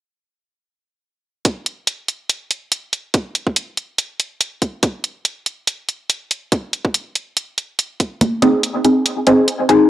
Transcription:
1.45 kick, closed hi-hat
1.66 closed hi-hat
1.87 closed hi-hat
2.08 closed hi-hat
2.30 closed hi-hat
2.51 closed hi-hat
2.72 closed hi-hat
2.93 closed hi-hat
3.14 kick, closed hi-hat
3.35 closed hi-hat
3.47 kick
3.56 closed hi-hat
3.77 closed hi-hat
3.98 closed hi-hat
4.20 closed hi-hat
4.41 closed hi-hat
4.62 kick, closed hi-hat
4.83 kick, closed hi-hat
5.04 closed hi-hat
5.25 closed hi-hat
5.46 closed hi-hat
5.67 closed hi-hat
5.89 closed hi-hat
6.10 closed hi-hat
6.31 closed hi-hat
6.52 kick, closed hi-hat
6.73 closed hi-hat
6.85 kick
6.94 closed hi-hat
7.15 closed hi-hat
7.37 closed hi-hat
7.58 closed hi-hat
7.79 closed hi-hat
8.00 kick, closed hi-hat
8.21 kick, closed hi-hat, high conga
8.42 C4 D#4 G#4, closed hi-hat, high conga
8.63 closed hi-hat
8.84 C4 D#4 G#4, closed hi-hat
9.06 closed hi-hat
9.27 C4 D#4 G#4, closed hi-hat
9.48 closed hi-hat
9.69 C4 D#4 G#4, closed hi-hat

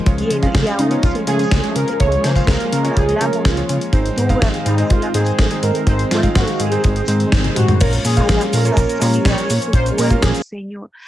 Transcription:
Already playing: F3 G#3
0.06 C#2 G#3 C#4 F4 C#5, kick, closed hi-hat
0.18 closed hi-hat
0.30 C#3, closed hi-hat
0.43 G#3 C#4 F4 F5, kick, closed hi-hat
0.55 C#2, kick, snare, closed hi-hat
0.67 closed hi-hat
0.79 C#3 D#4, closed hi-hat
0.91 G#3 C#4 F4 C#5, closed hi-hat
1.03 C#2 F4, kick, closed hi-hat
1.15 closed hi-hat
1.27 C#3 G#3 C#4 F4 G#4 C#5, closed hi-hat
1.39 closed hi-hat
1.51 C#2, kick, snare, closed hi-hat
1.64 G#3 C#4 F4 C#5, closed hi-hat
1.76 C#3 A#4, closed hi-hat
1.88 closed hi-hat
2.00 C#2 G#3 A#3 C#4 F4 C#5, kick, closed hi-hat
2.12 closed hi-hat
2.24 C#3 C5, snare, closed hi-hat
2.36 G#3 C#4 F4 F5, kick, closed hi-hat
2.47 C#2 A#4, kick, snare, closed hi-hat
2.60 closed hi-hat
2.73 C#3 A#4, closed hi-hat
2.85 G#3 C#4 F4 C#5, closed hi-hat
2.97 C#2 G#4, kick, closed hi-hat
3.09 closed hi-hat
3.21 C#3 G#3 C#4 F4 A#4 C#5, closed hi-hat
3.33 closed hi-hat
3.45 C#2 F4, kick, snare, closed hi-hat
3.57 G#3 C#4 F4 C#5, closed hi-hat
3.69 C#3, closed hi-hat
3.81 closed hi-hat
3.93 G#1 D#3 G#3 C4 D#4 C5, kick, closed hi-hat
4.06 closed hi-hat
4.18 G#2, closed hi-hat
4.29 G#3 C4 D#4 F5, kick, closed hi-hat
4.42 G#1, kick, snare, closed hi-hat
4.54 closed hi-hat
4.66 G#2 D#4, closed hi-hat
4.78 G#3 C4 D#4 C5, closed hi-hat
4.90 G#1 F4, kick, closed hi-hat
5.02 closed hi-hat
5.14 G#2 G#3 C4 D#4 G#4 C5, closed hi-hat
5.26 closed hi-hat
5.39 G#1, kick, snare, closed hi-hat
5.51 G#3 C4 D#4 C5, closed hi-hat
5.63 G#2 A#4, closed hi-hat
5.75 closed hi-hat
5.87 G#1 G#3 C4 D#4 C5, kick, closed hi-hat
5.99 closed hi-hat
6.11 G#2 F4, snare, closed hi-hat
6.23 G#3 C4 D#4 F5, kick, closed hi-hat
6.35 G#1 F#4, kick, snare, closed hi-hat
6.48 closed hi-hat
6.60 G#2 G#4, closed hi-hat
6.72 G#3 C4 D#4 C5, closed hi-hat
6.84 G#1, kick, closed hi-hat
6.96 closed hi-hat
7.08 G#2 G#3 C4 D#4 C5, closed hi-hat
7.20 closed hi-hat
7.32 G#1, kick, snare, closed hi-hat
7.44 G#3 C4 D#4 C5, closed hi-hat, high tom
7.56 G#2 F#4, closed hi-hat, mid tom
7.68 closed hi-hat, mid tom
7.80 A#1 F3 A#3 C#4 F4 A#4 C#5, kick, closed hi-hat, crash, cabasa
7.93 closed hi-hat, cabasa
8.05 A#2 G#4, open hi-hat, cabasa
8.17 A#3 C#4 F4 F5, kick, closed hi-hat, cabasa
8.29 A#1, kick, snare, closed hi-hat, cabasa
8.41 closed hi-hat, cabasa
8.53 A#2 A#4, open hi-hat, cabasa
8.65 A#3 C#4 F4 C#5, closed hi-hat, cabasa
8.77 A#1 A#4, kick, closed hi-hat, cabasa
8.89 closed hi-hat, cabasa
9.01 A#2 A#3 C#4 F4 C#5, open hi-hat, cabasa
9.14 closed hi-hat, cabasa
9.25 A#1 C#5, kick, snare, closed hi-hat, cabasa
9.38 A#3 C#4 F4 C#5, closed hi-hat, cabasa
9.50 A#2, open hi-hat, cabasa
9.62 closed hi-hat, cabasa
9.73 A#1 A#3 C#4 F4 C5 C#5, kick, closed hi-hat, cabasa
9.86 closed hi-hat, cabasa
9.98 A#2 A#4, open hi-hat, cabasa
10.10 A#3 C#4 F4 F5, kick, closed hi-hat, cabasa
10.22 A#1 G#4, kick, snare, closed hi-hat, cabasa
10.35 closed hi-hat, cabasa

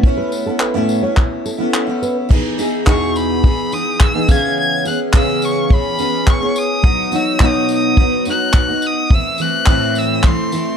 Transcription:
0.03 A3 B3 C#4 E4, kick
0.17 B4
0.32 tambourine
0.46 B3 C#4 E4 A4
0.60 B4, clap
0.74 A2 A3 B3 C#4 E4
0.89 tambourine
1.02 B3 C#4 E4 C#5
1.17 kick, clap
1.46 A4, tambourine
1.58 B3 C#4 E4
1.74 clap
1.87 B3 C#4 E4
2.02 B4, tambourine
2.29 E3 B3 D#4 G#4, kick, crash
2.58 E3 B3 D#4 G#4, tambourine
2.85 E2 B2 E3 B3 D#4 G#4 C#6, kick, clap
3.16 B5, tambourine
3.43 E3 B3 D#4 G#4, kick
3.72 E3 B3 D#4 G#4 D#6, tambourine
4.00 E6, kick, clap
4.13 E3 B3 D#4 G#4
4.28 C#3 E3 B3 C#4 G#4 G#6, kick, tambourine
4.60 G#6
4.84 E3 B3 C#4 G#4 F#6, tambourine
5.13 C#3 E3 B3 C#4 G#4 E6, kick, clap
5.42 C#6, tambourine
5.70 E3 B3 C#4 G#4 B5, kick
5.98 E3 B3 C#4 G#4, tambourine
6.27 C#6, kick, clap
6.40 B3 C#4 G#4
6.56 D#6, tambourine
6.82 F#3 B3 D#4 F#4, kick
7.11 F#3 B3 D#4 F#4, tambourine
7.15 E6
7.40 B2 F#3 B3 D#4 F#4, kick, clap
7.45 D#6
7.69 tambourine
7.74 D#6
7.97 F#3 B3 D#4 F#4, kick
8.25 F#3 B3 D#4 F#4, tambourine
8.30 F#6
8.54 kick, clap
8.68 B3 D#4 F#4
8.82 tambourine
8.86 D#6
9.10 E3 A3 C4 E4 E6, kick
9.38 E3 A3 C4 E4 F#6, tambourine
9.66 A2 E3 A3 C4 E4, kick, clap
9.95 E6, tambourine
10.23 E3 A3 C4 E4 C6, kick, clap
10.52 E3 A3 C4 E4, tambourine

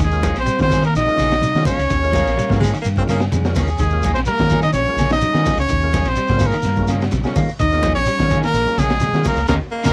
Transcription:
0.00 D#2 D#3 G#4, kick, snare, ride bell
0.04 G#3
0.11 G#3 A#3 C#4 F4, shekere
0.23 A#3 C#4 G#4, muted clean electric guitar stroke, kick, ride bell, high conga, shekere
0.36 A#1 C5, snare, ride bell, shekere
0.41 C4
0.46 G3, ride bell, shekere
0.59 D#3 F3 G#3 A#3 C#4 F4 C5, kick, snare, high conga, shekere
0.64 C4
0.70 A#3 C#4 G#4, kick, snare, ride bell, high conga, low conga, shekere
0.82 D#3 A#4, ride bell, shekere
0.88 A#3
0.96 A#1 D#4 D#5, snare, ride bell, shekere
1.06 G#3 A#3 C#4 F4, high conga, shekere
1.17 A#1 C#3 A#3 C#4 G#4, snare, ride bell, low conga, shekere
1.31 snare, ride bell, shekere
1.42 C3, snare, ride bell, high conga, shekere
1.55 D#3 G#3 A#3 C#4 F4, snare, shekere
1.65 A#3 C#4 C#5, muted clean electric guitar stroke, kick, open hi-hat, high conga, low conga, shekere
1.79 C#2, ride bell, shekere
1.90 D#2 D#3, kick, snare, ride bell, shekere
2.03 G#3 A#3 C#4 F4, shekere
2.12 F3 A#3 C#4 G#4, kick, snare, ride bell, high conga, shekere
2.27 A#1, snare, ride bell, shekere
2.37 G3, ride bell, high conga, shekere
2.49 G#2 F3 G#3 A#3 C#4 F4, kick, snare, high conga, shekere
2.60 G#3 A#3 C#4 G#4, kick, snare, open hi-hat, high conga, low conga, shekere
2.74 D#3, ride bell, shekere
2.82 G2 A#3, shekere
2.86 ride bell
2.96 G#3 A#3 C4 C#4 F4, kick, high conga, shekere
3.08 C#3 A#3 C#4 G#4, muted clean electric guitar stroke, snare, ride bell, low conga, shekere
3.20 snare, ride bell, shekere
3.32 F2 C3 G#3, snare, ride bell, high conga, low conga, shekere
3.45 G#3 A#3 C#4 F4, snare, shekere
3.55 D#2 A#3 C#4 G#4, kick, snare, open hi-hat, high conga, low conga, shekere
3.67 C#4 G#4, shekere
3.78 D#2 D#3 G#3 G#4, kick, ride bell, shekere
3.90 G#3 A#3 C#4 F4, shekere
4.03 F3 A#3 C#4 G#4, kick, ride bell, high conga, shekere
4.14 A#1 C4 C5, snare, ride bell, shekere
4.26 G3 A#4, ride bell, high conga, shekere
4.30 A#3
4.38 D#3 F3 G#3 A#3 C#4 F4, kick, snare, high conga, shekere
4.50 A#3 C#4 G#4, kick, snare, ride bell, high conga, low conga, shekere
4.62 D#3 D#4 D#5, snare, ride bell, shekere
4.73 A#1 C#4 C#5, ride bell, shekere
4.85 G#3 A#3 C#4, high conga, shekere
4.89 F4
4.96 A#1 C#3 A#3 C#4 G#4, snare, ride bell, shekere
5.00 low conga
5.10 D#4 D#5, snare, ride bell, shekere
5.21 ride bell, high conga, shekere
5.33 D#3 G#3 A#3 C#4 G#4, snare, shekere
5.38 F4
5.45 A#3 C#4 G#4, kick, open hi-hat, high conga, low conga, shekere
5.56 C#2 C#4 C#5, ride bell, shekere
5.69 D#2 D#3, kick, ride bell, shekere
5.81 G#3 A#3 C#4 F4, shekere
5.93 F3 C#4 G#4, muted clean electric guitar stroke, kick, snare, ride bell, high conga, shekere
6.04 A#1 C5, snare, ride bell, shekere
6.09 C4
6.16 G3, ride bell, shekere
6.28 G#2 C#3 G#3 A#3 C#4 F4, kick, snare, high conga, shekere
6.39 A#3 C#4 G#4, kick, open hi-hat, high conga, low conga, shekere
6.46 A#3 A#4
6.52 D#3, ride bell, shekere
6.62 G2, snare, ride bell, shekere
6.76 G#3 A#3 C#4 F4, kick, high conga, shekere
6.88 C#3 A#3 C#4 G#4, snare, ride bell, low conga, shekere
7.01 snare, ride bell, shekere
7.11 A#1 C3, snare, ride bell, high conga, low conga, shekere
7.23 G#3 A#3 C#4 F4, muted clean electric guitar stroke, muted fingered electric bass stroke, snare, shekere
7.36 D#3 A#3, muted clean electric guitar stroke, kick, open hi-hat, high conga, low conga, shekere
7.48 shekere
7.59 D#2 D#3 D#4 D#5, kick, ride bell, shekere
7.71 G#3 A#3 C#4 F4, snare, shekere
7.83 F3 A#3 C#4 G#4, kick, snare, ride bell, high conga, shekere
7.95 A#1 C#4 C#5, snare, ride bell, shekere
8.06 G3, ride bell, shekere
8.19 D#3 F3 G#3 A#3 C#4 F4, kick, snare, high conga, shekere
8.30 A#3 C#4 G#4, kick, ride bell, high conga, low conga, shekere
8.42 D#3 A#3 A#4, snare, ride bell, shekere
8.53 A#1, ride bell, shekere
8.66 G#3 A#3 C#4 F4, high conga, shekere
8.77 A#1 C#3 A#3 C#4 G#4, snare, ride bell, low conga, shekere
8.84 G#3
8.90 snare, ride bell, shekere
9.00 C3, snare, ride bell, high conga, low conga, shekere
9.13 D#3 G#3 A#3 C#4 F4, snare, shekere
9.24 A#3 C#4 G#4 A#4, kick, open hi-hat, high conga, low conga, shekere
9.29 A#3
9.36 C#2, ride bell, shekere
9.48 D#2 C#3 D#3 G#3 A#3 C#4 D#4 A#4, kick, snare, low conga, shekere
9.72 A#3
9.84 D#2 C#3 D#3 G#3 A#3 C#4 D#4 A#4, kick, snare, low conga, shekere
9.88 A#3

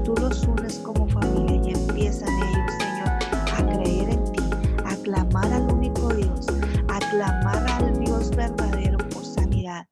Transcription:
Already playing: E3 G#3 B3 C#4 G#4
0.05 shaker
0.16 B1, cross-stick, open hi-hat, shaker
0.31 cross-stick, high bongo, shaker
0.43 kick, low conga, shaker
0.58 cross-stick, shaker
0.69 open hi-hat, low bongo, shaker
0.96 C#2, kick, high bongo, low bongo, shaker
1.10 mid tom, shaker
1.21 A1 E3 A3 B3 C#4 F#4, cross-stick, open hi-hat, shaker
1.36 G#1, shaker
1.48 A1, kick, low conga, shaker
1.63 shaker
1.75 A1, open hi-hat, low conga, shaker
1.89 cross-stick, low bongo, shaker
2.01 kick, high bongo, shaker
2.15 shaker
2.27 A1 B5, open hi-hat, shaker
2.42 cross-stick, high bongo, shaker
2.53 A5, kick, low conga, shaker
2.68 cross-stick, shaker
2.80 G#5, snare, open hi-hat, low bongo, shaker
2.95 shaker
3.06 F#5, kick, high bongo, low bongo, shaker
3.21 snare, shaker
3.32 G#1 E5, cross-stick, open hi-hat, shaker
3.47 snare, shaker
3.58 G#1 F#3 G#3 C4 D#4 F#4, kick, low conga, shaker
3.68 G#4
3.73 shaker
3.85 G#1, open hi-hat, low conga, shaker
4.00 low bongo, shaker
4.11 kick, high bongo, shaker
4.26 shaker
4.37 G#1, cross-stick, open hi-hat, shaker
4.52 cross-stick, high bongo, shaker
4.64 kick, low conga, shaker
4.78 cross-stick, shaker
4.90 open hi-hat, low bongo, shaker
5.17 B1, kick, high bongo, low bongo, shaker
5.31 mid tom, shaker
5.42 C#2 E3 G#3 B3 C#4 G#4, cross-stick, open hi-hat, shaker
5.57 B1, shaker
5.69 C#2, kick, low conga, shaker
5.84 shaker
5.96 C#2, open hi-hat, low conga, shaker
6.10 cross-stick, low bongo, shaker
6.22 kick, high bongo, shaker
6.36 shaker
6.48 C#2, cross-stick, open hi-hat, shaker
6.62 cross-stick, high bongo, shaker
6.74 kick, low conga, shaker
6.89 cross-stick, shaker
7.01 G#5, snare, open hi-hat, low bongo, shaker
7.27 F#5, kick, high bongo, low bongo, shaker
7.42 mid tom, shaker
7.54 B1 E5, cross-stick, open hi-hat, shaker
7.68 snare, shaker
7.79 B1 E3 G#3 B3 C#4 G#4, kick, low conga, shaker
7.94 shaker
8.06 B1, open hi-hat, low conga, shaker
8.21 low bongo, shaker
8.32 kick, high bongo, shaker
8.47 shaker
8.58 B1, cross-stick, open hi-hat, shaker
8.73 cross-stick, high bongo, shaker
8.85 kick, low conga, shaker
8.99 cross-stick, shaker
9.11 open hi-hat, low bongo, shaker
9.38 C#2, kick, high bongo, low bongo, shaker
9.52 mid tom, shaker

